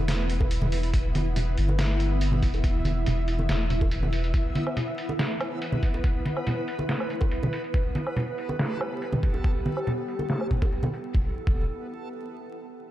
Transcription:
Already playing: sub bass E1, synth texture B3 B4, ambient pad E4 B4
0.08 snare, closed hi-hat
0.30 closed hi-hat
0.41 kick, high bongo
0.51 closed hi-hat
0.62 high bongo, high conga, low conga
0.72 open hi-hat
0.83 closed hi-hat
0.93 sub bass E1, synth texture E5, ambient pad E5, kick, closed hi-hat
1.15 closed hi-hat, high conga
1.36 closed hi-hat, low conga
1.57 sub bass G1, open hi-hat
1.68 high bongo, high conga
1.79 snare, closed hi-hat
2.00 closed hi-hat
2.21 closed hi-hat
2.32 high conga, low conga
2.43 sub bass E1, kick, open hi-hat
2.54 closed hi-hat, high bongo
2.64 kick, closed hi-hat
2.85 closed hi-hat, high conga
3.06 sub bass E1, closed hi-hat, low conga
3.28 open hi-hat
3.39 high bongo, high conga
3.49 sub bass E1, snare, closed hi-hat
3.70 closed hi-hat, low conga
3.81 kick, high bongo
3.91 closed hi-hat
4.03 high bongo, high conga, low conga
4.13 open hi-hat
4.24 closed hi-hat
4.34 ambient pad B4, synth texture B4, kick, closed hi-hat
4.55 closed hi-hat, high conga
4.67 low woodblock
4.77 closed hi-hat, low conga
4.98 open hi-hat
5.09 high bongo, high conga
5.19 snare, closed hi-hat
5.41 closed hi-hat, low woodblock
5.62 closed hi-hat
5.72 high conga, low conga
5.83 kick, open hi-hat
5.94 closed hi-hat, high bongo
6.04 kick, closed hi-hat
6.25 closed hi-hat, high conga
6.37 low woodblock
6.47 closed hi-hat, low conga
6.68 open hi-hat
6.79 high bongo, high conga
6.89 snare, closed hi-hat
7.00 low woodblock
7.10 closed hi-hat
7.21 kick, high bongo
7.31 closed hi-hat
7.43 high bongo, high conga, low conga
7.53 open hi-hat
7.64 closed hi-hat
7.74 ambient pad G4, synth texture A4, kick, closed hi-hat
7.95 closed hi-hat, high conga
8.07 low woodblock
8.16 closed hi-hat, low conga
8.38 open hi-hat
8.49 high bongo, high conga
8.59 snare, closed hi-hat
8.81 closed hi-hat, low woodblock
9.02 closed hi-hat
9.13 high conga, low conga
9.23 kick, open hi-hat
9.34 closed hi-hat, high bongo
9.44 kick, closed hi-hat
9.66 closed hi-hat, high conga
9.77 low woodblock
9.87 closed hi-hat, low conga
10.08 open hi-hat
10.19 high bongo, high conga
10.30 snare, closed hi-hat
10.41 low woodblock
10.51 kick, closed hi-hat, low conga
10.62 kick, high bongo
10.72 closed hi-hat
10.83 high bongo, high conga, low conga
10.94 open hi-hat
11.05 closed hi-hat
11.15 sub bass E1, kick
11.47 sub bass E1, kick

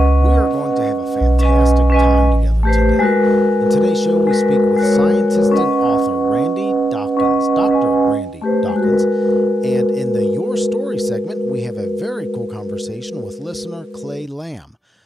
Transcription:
Already playing: sub bass C#2, vibraphone C#4 B4 D#5 F#5
1.21 sub bass B1
1.39 vibraphone C#4 B4
1.43 vibraphone D#5 G#5
1.90 vibraphone C#4 B4
1.94 vibraphone D#5 G#5
2.29 sub bass A1
2.63 vibraphone A3 G4 B4
2.69 vibraphone C5
2.99 vibraphone G#3 F#4 A#4
3.05 vibraphone B4
4.27 vibraphone G#3 F#4 A#4
4.33 vibraphone B4
4.77 vibraphone G#3 F#4 A#4
4.83 vibraphone C#5
5.52 vibraphone C#4 B4 D#5
5.58 vibraphone F#5
7.17 vibraphone C#4 B4 D#5
7.23 vibraphone F#5
7.69 vibraphone C#4 B4 D#5
7.75 vibraphone G#5
8.41 vibraphone A3 G4
8.45 vibraphone B4 C5
8.68 vibraphone G#3
8.76 vibraphone F#4
8.84 vibraphone A#4
8.92 vibraphone B4

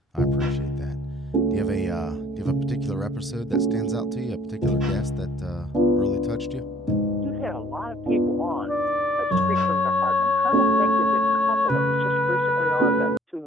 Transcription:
0.18 grand piano C#2
1.34 grand piano A3 C#4 F#4
2.45 grand piano C#3
3.52 grand piano A3 C#4 F#4
4.62 grand piano C#2
5.74 grand piano B3 D4 F4
6.88 grand piano G#2
8.06 grand piano B3 D4 F4
8.69 oboe D5
9.31 grand piano F#2, oboe C#5
10.53 grand piano A3 C#4 F#4
11.69 grand piano C#3, oboe B4
12.80 grand piano A3 C#4 F#4

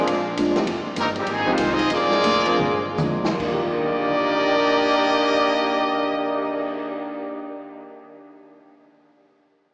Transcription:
Already playing: trombone section F3 G#3 D4, trumpet section A#3 F4 G#4 D5
0.07 upright bass A#1, steel-string acoustic guitar A#2 F3 G#3, kick, ride
0.11 steel-string acoustic guitar D4
0.37 upright bass G1, steel-string acoustic guitar A#2 F3 G#3 D4, kick, hi-hat pedal, ride
0.54 grand piano F3 G#3 C4 D#4 G4, snare, ride
0.67 upright bass F1, steel-string acoustic guitar F2 D#3 G#3 C4, kick, ride
0.85 muted upright bass stroke
0.96 upright bass G1, steel-string acoustic guitar F2 D#3 G#3 C4, trumpet section G3 C4 D#4 A#4, trombone section A#3, kick, hi-hat pedal, ride
1.16 trombone section G3, trumpet section G#3 C4 G4, ride
1.26 upright bass G#1, steel-string acoustic guitar F2 D#3 G#3 C4, trombone section C3 D#3 G#3, kick, ride
1.30 trumpet section C4 D#4 G#4
1.46 trombone section D#3 G#3 C4, grand piano F3 G#3 C4 D#4 G4
1.51 trumpet section G#3 D#4 F4 C5
1.57 upright bass C2, steel-string acoustic guitar F2 D#3 G#3 C4, kick, hi-hat pedal, ride
1.70 trombone section G#3 C4 D#4, trumpet section C4 F4 G#4 D#5
1.79 ride
1.90 upright bass A#1, steel-string acoustic guitar A#2 F3 G#3 D4, trombone section F3 D4 G#4, trumpet section A#3 F4 G#4 D5, kick, ride
2.11 snare
2.24 upright bass D2, steel-string acoustic guitar A#2 F3 G#3 D4, kick, hi-hat pedal, ride
2.45 grand piano F3 A#3 C4 D4 G#4, ride
2.59 upright bass G2, steel-string acoustic guitar A#2 F3, mid tom
2.64 steel-string acoustic guitar G#3 D4
2.97 upright bass F2, steel-string acoustic guitar A#2 F3, hi-hat pedal, mid tom
3.02 steel-string acoustic guitar G#3 D4
3.25 grand piano D#2, snare
3.33 grand piano D#3
3.38 upright bass D#2, trombone section D#3 A#3 D4 G4, steel-string acoustic guitar D#3, grand piano A#3, trumpet section A#3 G4 D5 D#5, kick, crash
3.43 steel-string acoustic guitar G3 A#3, grand piano F4
3.52 grand piano G4
3.67 cymbal swell
3.82 grand piano A#4
3.89 grand piano D5
3.98 grand piano F5
4.07 grand piano A#5
4.17 grand piano D6
4.27 grand piano F6
4.40 grand piano A#6

